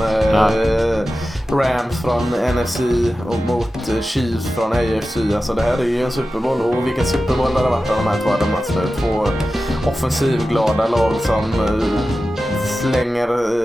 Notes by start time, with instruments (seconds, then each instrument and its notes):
Already playing: clean electric guitar D#3 G#3 C4 G#4
0.07 snare, closed hi-hat, high conga, shekere
0.21 fingered electric bass D#2, clean electric guitar D#3 G3 A#3 C#4 G4, kick, closed hi-hat, shekere
0.34 tine electric piano A#3 C#4 F4 G4, shekere
0.49 clean electric guitar D#3 A#3 C#4 G4, closed hi-hat, high conga, shekere
0.64 fingered electric bass D#2, clean electric guitar C#3, kick, closed hi-hat, shekere
0.78 clean electric guitar D#3, closed hi-hat, shekere
0.92 tine electric piano A#3 C#4 F4 G4, shekere
1.06 fingered electric bass D#2, clean electric guitar D#3 A#3 C#4 G4, closed hi-hat, high conga, low conga, shekere
1.20 clean electric guitar F3, shekere
1.35 kick, closed hi-hat, shekere
1.48 clean electric guitar C#3, tine electric piano A#3 C#4 F4 G4, high conga, shekere
1.63 fingered electric bass A#1, clean electric guitar D#3 A#3 C#4 G4, muted clean electric guitar stroke, closed hi-hat, shekere
1.78 closed hi-hat, shekere
1.91 fingered electric bass D#2, clean electric guitar F3, closed hi-hat, shekere
2.05 fingered electric bass D#2, tine electric piano A#3 C#4 F4 G4, snare, high conga, shekere
2.19 clean electric guitar D#3 A#3 C#4 G4, open hi-hat, high conga, low conga, shekere
2.33 closed hi-hat, shekere
2.47 fingered electric bass F2, clean electric guitar D#3 F3 G#3 C4 G#4, kick, closed hi-hat, shekere
2.62 tine electric piano G#3 C4 D#4 G4, shekere
2.75 clean electric guitar D#3 G#3 C4 G#4, closed hi-hat, high conga, low conga, shekere
2.90 fingered electric bass F2, clean electric guitar C3, kick, snare, shekere
3.03 clean electric guitar D#3, closed hi-hat, low conga, shekere
3.18 tine electric piano G#3 C4 D#4 G4, shekere
3.31 fingered electric bass F2, clean electric guitar D#3 G#3 C4 G#4, closed hi-hat, high conga, low conga, shekere
3.46 clean electric guitar F3, closed hi-hat, shekere
3.60 kick, closed hi-hat, shekere
3.74 clean electric guitar C3, tine electric piano G#3 C4 D#4 G4, snare, high conga, shekere
3.88 fingered electric bass C2, clean electric guitar D#3 G#3 C4 G#4, closed hi-hat, shekere
4.03 shekere
4.16 fingered electric bass F2, clean electric guitar F3, closed hi-hat, shekere
4.30 fingered electric bass F2, tine electric piano G#3 C4 D#4 G4, high conga, shekere
4.45 clean electric guitar D#3 G#3 G#4, open hi-hat, high conga, low conga, shekere
4.60 closed hi-hat, shekere
4.73 fingered electric bass D#2, clean electric guitar G3 A#3 C#4 G4, kick, closed hi-hat, shekere
4.88 tine electric piano A#3 C#4 F4 G4, shekere
5.01 clean electric guitar A#3 C#4 G4, closed hi-hat, high conga, shekere
5.15 fingered electric bass D#2, clean electric guitar C#3 C#4 G4, closed hi-hat, shekere
5.30 clean electric guitar D#3, closed hi-hat, high conga, shekere
5.44 tine electric piano A#3 C#4 F4 G4, shekere
5.58 fingered electric bass D#2, clean electric guitar A#3 C#4 G4, kick, open hi-hat, high conga, low conga, shekere
5.72 clean electric guitar F3, shekere
6.01 clean electric guitar C#3, tine electric piano A#3 C#4 F4 G4
6.15 clean electric guitar D#3 A#3 C#4 G4
6.43 trombone section A#2, alto saxophone A#4, trumpet A#4, muted clean electric guitar stroke, high tom
6.58 tine electric piano A#3 C#4 F4 G4, mid tom
6.71 trombone section C3, clean electric guitar D#3 A#3 C#4 G4, trumpet C5, alto saxophone C5, mid tom
6.87 floor tom
6.98 fingered electric bass F2, trombone section A#2, clean electric guitar D#3 F3 G#3 C4 G#4, tine electric piano G#3 C4 D#4 G4, trumpet A#4, alto saxophone A#4, kick, closed hi-hat, low conga, shekere
7.14 kick, closed hi-hat, high conga, shekere
7.24 trombone section G#2, trumpet G#4
7.28 clean electric guitar D#3 G#3 C4 G#4, alto saxophone G#4, kick, snare, closed hi-hat, shekere
7.41 fingered electric bass C2, clean electric guitar C3, snare, closed hi-hat, shekere
7.55 clean electric guitar D#3, tine electric piano G#3 C4 D#4 G4, closed hi-hat, high conga, low conga, shekere
7.69 fingered electric bass F2, shekere
7.82 trombone section C3, clean electric guitar D#3 G#3 C4 G#4, trumpet C5, alto saxophone C5, open hi-hat, high conga, shekere
7.97 fingered electric bass G#2, clean electric guitar F3, closed hi-hat, low conga, shekere
8.12 tine electric piano G#3 C4 D#4 F4, closed hi-hat, shekere
8.27 clean electric guitar C3, snare, closed hi-hat, high conga, shekere
8.41 fingered electric bass D#2, clean electric guitar D#3 G#3 C4 G#4, snare, closed hi-hat, high conga, shekere
8.55 closed hi-hat, shekere
8.66 fingered electric bass D#2, trombone section A#2, clean electric guitar F3, tine electric piano G#3 C4 D#4 A#4, trumpet A#4, alto saxophone A#4, snare, closed hi-hat
8.70 shekere
8.84 snare, high conga, shekere
8.96 fingered electric bass C2, trombone section G#2, clean electric guitar D#3 C4 G#4, alto saxophone G#4, trumpet G#4, kick, snare, closed hi-hat, shekere
9.12 high conga, shekere
9.24 fingered electric bass D#2, trombone section A#2, clean electric guitar D#3 A#3 C#4 G4, tine electric piano A#3 C#4 F4 G4, alto saxophone A#4, trumpet A#4, muted clean electric guitar stroke, kick, closed hi-hat, low conga, shekere
9.40 kick, closed hi-hat, high conga, shekere
9.53 trombone section G2, clean electric guitar D#3 A#3 C#4 G4, trumpet G4, alto saxophone G4, kick, snare, closed hi-hat, shekere
9.68 fingered electric bass D#2, clean electric guitar C#3, snare, shekere
9.81 tine electric piano A#3 C#4 F4 G4, closed hi-hat, high conga, low conga, shekere
9.96 fingered electric bass D#2, shekere
10.10 clean electric guitar D#3 A#3 C#4 G4, snare, open hi-hat, high conga, shekere
10.25 fingered electric bass D#3, clean electric guitar F3 A#3 C#4 G4, closed hi-hat, shekere
10.37 tine electric piano A#3 C#4 F4 G4, closed hi-hat, shekere
10.53 clean electric guitar C#3, snare, high conga, shekere
10.66 fingered electric bass D#2, clean electric guitar D#3 A#3 G4, muted clean electric guitar stroke, closed hi-hat, high conga, shekere
10.81 muted fingered electric bass stroke, snare, shekere
10.94 fingered electric bass C#2, trombone section A#2, clean electric guitar F3, tine electric piano A#3 C#4 F4 G4, alto saxophone A#4, trumpet A#4, closed hi-hat, shekere
11.09 snare, high conga, shekere
11.23 fingered electric bass G2, trombone section C3, clean electric guitar D#3 A#3 C#4 G4, alto saxophone C5, kick, closed hi-hat, shekere
11.27 trumpet C5
11.38 snare, high conga, shekere
11.52 fingered electric bass F2, trombone section A#2, clean electric guitar D#3 F3 G#3 C4 G#4, tine electric piano G#3 C4 D#4 G4, alto saxophone A#4, trumpet A#4, kick, closed hi-hat, low conga, shekere
11.67 kick, closed hi-hat, high conga, shekere
11.80 trombone section G#2, clean electric guitar D#3 G#3 C4, alto saxophone G#4, trumpet G#4, kick, snare, closed hi-hat, shekere
11.95 fingered electric bass C2, clean electric guitar C3, snare, closed hi-hat, shekere
12.08 clean electric guitar D#3, tine electric piano G#3 C4 D#4 G4, snare, closed hi-hat, high conga, low conga, shekere
12.22 fingered electric bass F2, shekere
12.36 trombone section C3, clean electric guitar D#3 G#3 C4 G#4, alto saxophone C5, trumpet C5, snare, open hi-hat, high conga, shekere
12.50 fingered electric bass G#2, clean electric guitar F3, closed hi-hat, low conga, shekere
12.64 tine electric piano G#3 C4 D#4 G#4, closed hi-hat, shekere
12.79 clean electric guitar C3, snare, closed hi-hat, high conga, shekere
12.93 fingered electric bass D#2, clean electric guitar D#3 G#3 C4 G#4, closed hi-hat, high conga, shekere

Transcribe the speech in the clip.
Eh, Ja. Rams från NFC mot eh, Chiefs från AFC. Alltså det här är ju en Super Bowl och vilken Super Bowl det hade varit av de här två hade mötts nu. Två offensivglada lag som eh, slänger